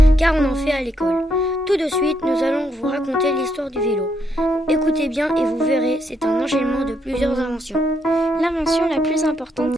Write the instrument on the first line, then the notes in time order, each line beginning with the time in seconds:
grand piano
0.39 C#4
1.00 E4
1.31 F#4
1.92 F#4
2.22 E4
2.83 C#4
3.14 F#4
3.76 G#4
4.38 E4
4.68 D#4
5.29 E4
5.60 D#4
6.22 E4
6.52 C#4
7.13 B3
7.75 D#4
8.05 E4
8.66 E4
8.97 D#4
9.58 B3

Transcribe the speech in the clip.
car on en fait à l'école. Tout de suite, nous allons vous raconter l'histoire du vélo. Écoutez bien et vous verrez, c'est un enchaînement de plusieurs inventions. L'invention la plus importante